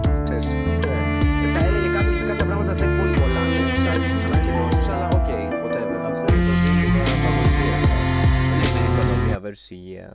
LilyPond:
<<
  \new Staff \with { instrumentName = "Violin section" } { \time 4/4 \key f \lydian \tempo 4 = 77 r1 | r1 | f'1 | }
  \new Staff \with { instrumentName = "Cello" } { \time 4/4 \key f \lydian r8 c'8 d'4 f'4 r8 f'8 | c'2 r2 | f4 d4 c4 b,4 | }
  \new Staff \with { instrumentName = "Grand piano" } { \time 4/4 \key f \lydian r1 | r4. g''16 a''16 g''16 f''16 e''8 d''16 d''8. | r1 | }
  \new Staff \with { instrumentName = "Grand piano" } { \time 4/4 \key f \lydian d16 a16 d16 a16 d16 a16 d16 a16 d16 a16 d16 a16 d16 a16 d16 a16 | e16 b'16 e16 c'16 e16 a16 e16 b16 e16 b16 e16 b16 e16 b16 e16 b16 | f4 <c' f' a'>4 <c' f' a'>4 <f' a' c''>4 | }
  \new Staff \with { instrumentName = "Fretless electric bass" } { \clef bass \time 4/4 \key f \lydian d,8. e,8. d,4. e,8 d,8 | e,8. f,8. e,4. r4 | f,,8. a,,8. f,,8 f,,4 f,,8 f,,8 | }
  \new DrumStaff \with { instrumentName = "Drums" } \drummode { \time 4/4 <hh bd>8 hh8 <hh ss>8 <hh bd>8 <hh bd>8 <hh bd>8 <hh ss>8 hh8 | <hh bd>8 hh8 <hh ss>8 <hh bd>8 <hh bd>8 <hh bd>8 r4 | <cymc bd cymr>8 cymr8 <cymr sn>8 <bd cymr>8 <bd cymr>8 <bd cymr>8 <cymr sn>8 cymr8 | }
>>